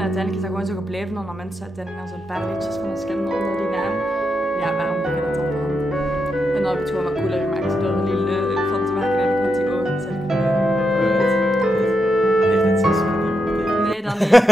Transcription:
Already playing: harp F#2 A#3 D#4 F#4 G#4, clarinet F#4
1.87 harp G#4 G#5
2.35 harp A1 A2 E4 E5, clarinet C#5
2.60 harp A3
2.84 harp C#4
3.09 harp E4
3.31 harp G#4 B4 B5
3.56 harp E4
3.77 harp C#4 A4 A5
4.00 harp E4
4.21 harp G#4
4.43 harp C#4
4.61 harp E3 G#4 G#5
4.85 harp A3
5.04 harp D2 F#4 F#5, clarinet B4
5.28 harp A3
5.47 harp C#4, clarinet A4
5.70 harp D4
5.91 harp F#4, clarinet C#5
6.11 harp D4
6.32 harp C#4, clarinet B4
6.54 harp D4
6.74 harp F#4, clarinet A4
6.95 harp C#4
7.15 harp A2 E4 E5, clarinet F#4
7.40 harp A3
7.61 harp G1 G2 D4 D5, clarinet G4
7.87 harp G3
8.10 harp B3
8.35 harp D4
8.56 harp F#4 A4 A5
8.81 harp D4
9.01 harp B3 G4 G5, clarinet B4
9.24 harp D4
9.44 harp F#4
9.66 harp B3
9.85 harp D3 F#4 F#5
10.10 harp G3
10.30 harp C2 E4 E5, clarinet C5
10.55 harp G3
10.78 harp B3
11.01 harp E4
11.20 harp B3 B4 B5
11.42 harp E4
11.61 harp B3 C5 C6, clarinet A4
11.83 harp E4
12.03 harp B3
12.23 harp G3
12.42 harp G2 E5 E6
12.64 harp G3
12.84 harp E1 E2 C#5 C#6, clarinet G#4
13.07 harp G#3
13.27 harp B3
13.47 harp E4
13.67 harp F#4 D#5 D#6

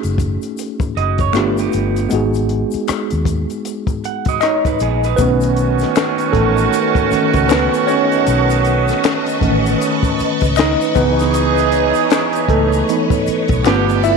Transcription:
Already playing: tine electric piano A3 C#4 D#4 F#4 G#4
0.03 fingered electric bass F#1, closed hi-hat, shaker
0.18 kick, closed hi-hat, shaker
0.42 closed hi-hat, shaker
0.58 closed hi-hat, shaker
0.80 kick, closed hi-hat, shaker
0.97 fingered electric bass F#1, clean electric guitar F#4 D#5, closed hi-hat
1.18 clean electric guitar C#5, kick, closed hi-hat, shaker
1.33 fingered electric bass G1, tine electric piano A3 B3 D4 F4 G4, clean electric guitar D4 B4, finger snap, cross-stick, closed hi-hat, shaker
1.58 clean electric guitar B3 G4, closed hi-hat, shaker
1.72 fingered electric bass G1, closed hi-hat, shaker
1.96 cross-stick, closed hi-hat, shaker
2.09 fingered electric bass G#1, tine electric piano G#3 B3 D#4, closed hi-hat, shaker
2.13 tine electric piano F#4 G#4
2.34 closed hi-hat, shaker
2.49 closed hi-hat
2.71 muted fingered electric bass stroke, closed hi-hat, shaker
2.88 finger snap, muted fingered electric bass stroke, cross-stick, closed hi-hat, shaker
3.10 fingered electric bass D#2, closed hi-hat, shaker
3.25 kick, closed hi-hat, shaker
3.50 closed hi-hat, shaker
3.65 closed hi-hat, shaker
3.87 kick, closed hi-hat, shaker
4.04 clean electric guitar F#5, closed hi-hat
4.25 clean electric guitar F#4 D#5, kick, closed hi-hat, shaker
4.41 tine electric piano D#4 D#5, clean electric guitar C#5, finger snap, cross-stick, closed hi-hat, shaker
4.65 clean electric guitar D#4 B4, kick, closed hi-hat, shaker
4.79 fingered electric bass A#1, clean electric guitar B3 G#4, closed hi-hat, shaker
5.04 clean electric guitar D#4 B4, cross-stick, closed hi-hat, shaker
5.16 fingered electric bass B1, horn section D#3 C#4 F#4, tine electric piano D#3 A3 C#4 B4, string machine B4 D#5 A5 C#6, kick, closed hi-hat, shaker
5.20 tine electric piano B3
5.41 closed hi-hat, shaker
5.56 closed hi-hat, shaker
5.79 snare, closed hi-hat, shaker
5.96 finger snap, snare, closed hi-hat, shaker
5.98 finger snap
6.18 closed hi-hat, shaker
6.33 fingered electric bass A1, tine electric piano A3 A4, kick, closed hi-hat
6.58 closed hi-hat, shaker
6.73 closed hi-hat, shaker
6.95 kick, closed hi-hat, shaker
7.11 tine electric piano D#3 A3 C#4, muted fingered electric bass stroke, closed hi-hat, shaker
7.33 fingered electric bass C#2, kick, closed hi-hat, shaker
7.49 tine electric piano B3 B4, finger snap, snare, closed hi-hat, shaker
7.52 finger snap
7.74 closed hi-hat, shaker
7.87 tine electric piano C#4 C#5, closed hi-hat, shaker
8.12 closed hi-hat, shaker
8.27 fingered electric bass B1, closed hi-hat, shaker
8.50 closed hi-hat, shaker
8.64 closed hi-hat, shaker
8.88 snare, closed hi-hat, shaker
9.04 finger snap, snare, closed hi-hat, shaker
9.06 finger snap
9.26 closed hi-hat, shaker
9.41 fingered electric bass A1, tine electric piano D#3 A3 C#4, kick, closed hi-hat
9.66 closed hi-hat, shaker
9.81 closed hi-hat, shaker
10.03 kick, closed hi-hat, shaker
10.19 muted fingered electric bass stroke, closed hi-hat, shaker
10.41 fingered electric bass C#2, kick, closed hi-hat, shaker
10.56 tine electric piano D#4 D#5, finger snap, snare, closed hi-hat, shaker
10.60 finger snap
10.81 closed hi-hat, shaker
10.95 fingered electric bass C#2, horn section E3 D#4 G#4, tine electric piano E3 B3 D#4 B4, string machine C#5, kick, closed hi-hat, shaker
11.19 snare, closed hi-hat, shaker
11.34 closed hi-hat, shaker
11.57 closed hi-hat, shaker
11.72 closed hi-hat, shaker
11.94 closed hi-hat, shaker
12.10 finger snap, snare, closed hi-hat, shaker
12.33 closed hi-hat, shaker
12.49 fingered electric bass C#2, tine electric piano A3 A4, kick, closed hi-hat
12.73 closed hi-hat, shaker
12.89 tine electric piano E3 B3 D#4, closed hi-hat, shaker
13.10 kick, closed hi-hat, shaker
13.26 muted fingered electric bass stroke, closed hi-hat, shaker
13.48 fingered electric bass B1, kick, closed hi-hat, shaker
13.64 fingered electric bass G1, horn section D3 B3 G4, tine electric piano A3 B3 F4 B4, string machine A4 D5 A5 B5, finger snap, snare, closed hi-hat, shaker
13.68 finger snap
13.89 closed hi-hat, shaker
14.04 tine electric piano E4 E5, closed hi-hat, shaker

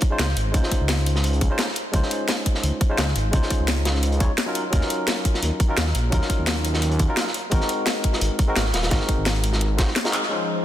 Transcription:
Already playing: tine electric piano C5
0.01 kick, closed hi-hat
0.10 tine electric piano G#3 C#4 D#4 F4 C5
0.19 detuned saw bass C#2, snare, closed hi-hat
0.28 snare
0.37 detuned saw bass G#1, closed hi-hat
0.52 detuned saw bass C#2, tine electric piano G#3 C#4 D#4 F4, kick, closed hi-hat
0.56 tine electric piano C5
0.63 snare
0.72 kick, closed hi-hat
0.81 detuned saw bass C#2
0.88 snare, closed hi-hat
0.98 closed hi-hat
1.06 closed hi-hat
1.16 snare
1.24 closed hi-hat
1.33 closed hi-hat
1.41 kick, closed hi-hat
1.49 tine electric piano G#3 C#4 D#4 F4 C5
1.58 snare, closed hi-hat
1.68 snare
1.76 closed hi-hat
1.92 detuned saw bass C#2, tine electric piano G#3 C#4 D#4 F4, kick, closed hi-hat
1.96 tine electric piano C5
2.03 snare
2.11 closed hi-hat
2.29 snare, closed hi-hat
2.46 kick, closed hi-hat
2.55 snare
2.63 detuned saw bass C#2, closed hi-hat
2.81 kick, closed hi-hat
2.89 tine electric piano G#3 C#4 D#4 F4 C5
2.98 detuned saw bass C#2, snare, closed hi-hat
3.07 snare
3.16 detuned saw bass G#1, closed hi-hat
3.31 detuned saw bass C#2, tine electric piano G#3 C#4 D#4 F4, kick, closed hi-hat
3.35 tine electric piano C5
3.42 snare
3.50 kick, closed hi-hat
3.60 detuned saw bass C#2
3.68 snare, closed hi-hat
3.85 snare, closed hi-hat
3.95 snare
4.03 closed hi-hat
4.12 closed hi-hat
4.19 tine electric piano G#3 C#4 D#4 F4 C#5, kick, closed hi-hat
4.38 snare, closed hi-hat
4.46 tine electric piano F#3 C#4 D#4 F4 A#4
4.55 closed hi-hat
4.71 detuned saw bass D#2, tine electric piano F#3 C#4 D#4 F4, kick, closed hi-hat
4.75 tine electric piano A#4
4.81 snare
4.90 closed hi-hat
5.07 snare, closed hi-hat
5.25 kick, closed hi-hat
5.34 snare
5.43 detuned saw bass D#2, closed hi-hat
5.60 kick, closed hi-hat
5.68 tine electric piano F#3 C#4 D#4 F4 A#4
5.77 detuned saw bass D#2, snare, closed hi-hat
5.87 snare
5.95 detuned saw bass A#1, closed hi-hat
6.10 detuned saw bass D#2, tine electric piano F#3 C#4 D#4 F4, kick, closed hi-hat
6.14 tine electric piano A#4
6.22 snare
6.30 kick, closed hi-hat
6.39 detuned saw bass D#2
6.47 snare, closed hi-hat
6.57 closed hi-hat
6.65 closed hi-hat
6.74 snare
6.82 closed hi-hat
6.91 closed hi-hat
6.99 kick, closed hi-hat
7.08 tine electric piano F#3 C#4 D#4 F4 A#4
7.17 snare, closed hi-hat
7.27 snare
7.34 closed hi-hat
7.50 detuned saw bass G#1, tine electric piano G#3 C4 D#4 F#4, kick, closed hi-hat
7.54 tine electric piano A#4
7.61 snare
7.69 closed hi-hat
7.86 snare, closed hi-hat
8.04 kick, closed hi-hat
8.13 snare
8.21 detuned saw bass G#1, closed hi-hat
8.39 kick, closed hi-hat
8.47 tine electric piano G#3 C4 D#4 F#4 A#4
8.56 detuned saw bass G#1, snare, closed hi-hat
8.65 snare
8.73 detuned saw bass D#1, snare, closed hi-hat
8.83 snare, closed hi-hat
8.89 detuned saw bass G#1, tine electric piano G#3 C4 D#4 F#4, kick, snare, closed hi-hat
8.94 tine electric piano A#4
9.00 snare
9.08 kick, closed hi-hat
9.18 detuned saw bass G#1
9.26 snare, closed hi-hat
9.36 closed hi-hat
9.44 closed hi-hat
9.53 snare
9.61 closed hi-hat
9.77 tine electric piano G#3 C4 D#4 F#4 C5, kick, snare, closed hi-hat
9.88 snare
9.96 snare, closed hi-hat
10.04 tine electric piano G#3 C4 D#4 F#4 A#4, snare, closed hi-hat
10.13 clap, closed hi-hat
10.23 snare
10.29 analog synth pad F3 C#4 C5 D#5, tine electric piano G#3 C#4 D#4 F4
10.33 tine electric piano C5

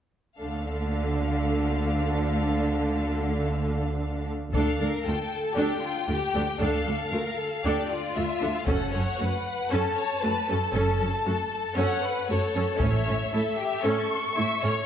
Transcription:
0.39 double bass section D2, cello section D3, viola section A3 D4, violin section A4 F5
4.53 double bass section D2, cello section D2, viola section D4 A4, violin section A4 F5, taiko
4.80 cello section D2, viola section D4 A4, violin section A#4
5.06 cello section D2, viola section A3 F4, violin section A4 G5
5.46 violin section A5
5.56 cello section D2, viola section D4 A4, violin section G4 G5
5.82 violin section F4
6.08 cello section D2, viola section A3 F4, violin section G4
6.35 cello section D2, viola section D4 A4
6.59 double bass section D2, cello section D2, viola section D4 A4, violin section A4 F5
6.86 cello section D2, viola section D4 A4
7.11 cello section D2, viola section A3 F4, violin section A#4
7.37 violin section A4
7.64 cello section D2, viola section D4 A4, violin section G4 D5
7.90 violin section F4
8.16 cello section D2, viola section A3 F4, violin section E5
8.41 cello section D2, viola section D4 A4
8.56 violin section F5
8.67 double bass section F#1, cello section F#2, viola section C#4 A4, violin section A4 F#5, taiko
8.92 cello section F#2, viola section C#4 A4, violin section C#5
9.19 cello section F#2, viola section A3 F#4, violin section B4
9.70 cello section F#2, viola section C#4 A4, violin section A4 A5
9.97 violin section C#5
10.23 cello section F#2, viola section A3 F#4, violin section B4
10.49 cello section F#2, viola section C#4 A4, violin section A4
10.74 double bass section F#1, cello section F#2, viola section C#4 A4, violin section A5
11.00 cello section F#2, viola section C#4 A4
11.26 cello section F#2, viola section A3 F#4, violin section A4
11.77 cello section F#2, viola section C#4 A4, violin section C#5 F#5
12.04 violin section B4
12.29 cello section F#2, viola section A3 F#4, violin section A4 C#5
12.56 cello section F#2, viola section C#4 A4
12.80 double bass section A1, cello section A2, viola section C#4 A4, violin section C#5 E5, taiko
13.06 cello section A2, viola section C#4 A4
13.33 cello section A2, viola section A3 E4, violin section A4
13.59 violin section G4
13.84 cello section A2, viola section C#4 A4, violin section A4 C#6
14.36 cello section A2, viola section A3 E4, violin section E5
14.62 cello section A2, viola section C#4 A4, violin section C#5

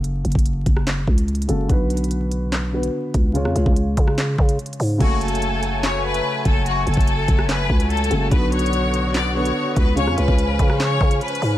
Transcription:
Already playing: 808-style bass F#1, grand piano C#3 F#4 G#4 A4
0.04 closed hi-hat
0.25 808-style bass F#1, closed hi-hat
0.32 808-style bass F#1, kick, closed hi-hat
0.39 closed hi-hat
0.45 closed hi-hat
0.66 808-style bass F#1, kick, closed hi-hat
0.77 cross-stick
0.87 snare, clap
1.07 808-style bass C#2, kick
1.18 closed hi-hat
1.28 closed hi-hat
1.35 closed hi-hat
1.42 closed hi-hat
1.48 808-style bass F#1, grand piano C#3 G#3 F#4 A4, closed hi-hat
1.68 808-style bass B1, grand piano D3 B3 F#4 B4, kick, closed hi-hat
1.90 closed hi-hat
1.97 closed hi-hat
2.04 closed hi-hat
2.11 closed hi-hat
2.31 closed hi-hat
2.52 snare, clap
2.73 grand piano D3 B3 F#4 B4
2.83 closed hi-hat
3.14 808-style bass C#2, kick, closed hi-hat
3.33 grand piano C#3 G#3 F4 C#5, closed hi-hat
3.45 808-style bass F2, cross-stick
3.56 808-style bass C#2, closed hi-hat
3.66 808-style bass C#2, kick
3.76 closed hi-hat
3.97 808-style bass C#3, kick, closed hi-hat
4.07 cross-stick
4.18 snare, clap
4.38 808-style bass C#3, kick
4.49 closed hi-hat
4.59 closed hi-hat
4.66 closed hi-hat
4.73 closed hi-hat
4.80 808-style bass G#2, open hi-hat
4.98 808-style bass F#1, grand piano C#3 A3 F#4 A4, accordion F#3 A3 G#5, violin section F#4, kick, closed hi-hat, crash
5.21 violin section A4, closed hi-hat
5.28 closed hi-hat
5.35 closed hi-hat
5.42 closed hi-hat
5.63 closed hi-hat
5.83 violin section C#5, snare, clap
6.04 violin section B4
6.14 closed hi-hat
6.45 808-style bass F#1, violin section A4, kick, closed hi-hat
6.66 violin section F#4, closed hi-hat
6.87 808-style bass F#1, violin section A4, closed hi-hat
6.94 808-style bass F#1, kick, closed hi-hat
7.01 closed hi-hat
7.07 closed hi-hat
7.28 808-style bass F#1, kick, closed hi-hat
7.38 cross-stick
7.49 violin section B4, snare, clap
7.70 808-style bass C#2, kick
7.80 closed hi-hat
7.90 violin section A4, closed hi-hat
7.97 closed hi-hat
8.04 closed hi-hat
8.10 808-style bass F#1, grand piano C#3 G#3 F#4 A4, closed hi-hat
8.30 808-style bass B1, grand piano D3 B3 F#4 B4, accordion D3 B3 F#4, violin section B4, kick, closed hi-hat
8.52 violin section C#5, closed hi-hat
8.59 closed hi-hat
8.66 closed hi-hat
8.73 closed hi-hat
8.94 closed hi-hat
9.14 violin section D5, snare, clap
9.35 grand piano D3 B3 F#4 B4, violin section C#5
9.45 closed hi-hat
9.76 808-style bass C#2, violin section B4, kick, closed hi-hat
9.95 grand piano C#3 G#3 F4 C#5, accordion F3 C#4, violin section C#5, closed hi-hat
10.07 808-style bass F2, cross-stick
10.18 808-style bass C#2, violin section B4, closed hi-hat
10.28 808-style bass C#2, kick
10.38 closed hi-hat
10.59 808-style bass C#3, kick, closed hi-hat
10.70 cross-stick
10.80 violin section C#5, snare, clap
11.01 808-style bass C#3, kick
11.11 closed hi-hat
11.21 violin section B4, closed hi-hat
11.28 closed hi-hat
11.35 closed hi-hat
11.42 808-style bass G#2, open hi-hat

